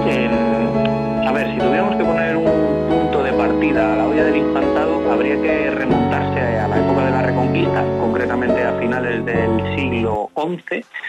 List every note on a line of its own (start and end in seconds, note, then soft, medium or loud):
0.00 2.41 C#2 medium
0.00 2.41 C#3 medium
0.00 0.73 A3 medium
0.00 2.42 A3 medium
0.00 0.33 E4 medium
0.00 2.41 E4 medium
0.00 0.32 G#4 medium
0.00 0.70 A4 medium
0.00 0.32 C#5 medium
0.00 0.75 E5 medium
0.00 2.41 G#5 medium
0.32 2.00 E4 medium
0.32 0.72 G#4 medium
0.32 1.19 C#5 medium
0.73 1.27 A3 medium
0.73 1.27 G#4 soft
0.73 1.15 E5 medium
1.17 1.56 E5 medium
1.59 2.13 A3 medium
1.59 2.13 G#4 medium
1.59 2.13 C#5 medium
1.59 1.99 F#5 medium
2.04 2.47 E5 medium
2.44 5.86 D#2 medium
2.44 5.86 D#3 medium
2.44 2.99 G#3 medium
2.44 5.85 B3 medium
2.44 2.99 D#4 medium
2.44 9.31 F#4 medium
2.44 5.86 G#4 medium
2.44 2.91 B4 medium
2.44 2.90 D#5 loud
2.49 4.15 F#4 medium
2.49 4.15 G#4 medium
2.90 3.31 B4 medium
2.90 3.71 F#5 medium
3.31 3.85 G#3 medium
3.31 3.85 D#4 medium
3.31 3.86 B4 medium
3.75 4.18 E5 medium
4.18 4.72 G#3 medium
4.18 4.72 D#4 medium
4.18 4.62 F#4 medium
4.18 4.62 G#4 medium
4.18 4.73 B4 medium
4.18 4.62 D#5 medium
4.62 5.87 F#4 medium
4.62 5.87 G#4 soft
4.62 5.50 C#5 medium
5.04 5.57 G#3 medium
5.04 5.58 D#4 medium
5.04 5.58 B4 medium
5.48 5.92 D#5 medium
5.89 9.31 F#1 medium
5.89 9.31 F#2 medium
5.89 9.31 C#3 medium
5.89 6.43 F#3 medium
5.89 9.32 A3 medium
5.89 6.44 C#4 medium
5.89 9.31 A4 medium
5.89 6.44 A4 medium
5.89 7.59 C#5 medium
5.89 6.79 F#5 medium
6.75 7.29 F#3 medium
6.75 7.30 C#4 medium
6.75 7.30 A4 medium
6.75 7.17 E5 medium
7.21 7.64 D#5 medium
7.61 8.16 F#3 medium
7.61 8.16 C#4 medium
7.61 7.64 A4 medium
7.65 9.33 F#4 medium
7.65 8.47 A4 medium
7.65 8.89 C#5 medium
8.48 9.02 F#3 medium
8.48 9.03 C#4 medium
8.48 8.50 A4 medium
8.48 9.38 D#5 medium
8.52 9.32 A4 medium
9.34 10.15 F#1 soft
9.34 10.15 F#2 soft
9.34 9.89 F#3 medium
9.34 9.89 E4 soft
9.34 9.37 A4 medium
9.34 10.15 C#5 medium
9.38 10.15 A4 medium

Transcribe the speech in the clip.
Eh, a ver, si tuviéramos que poner un punto de partida a la olla del infantado, habría que remontarse a la época de la Reconquista, concretamente a finales del siglo XI.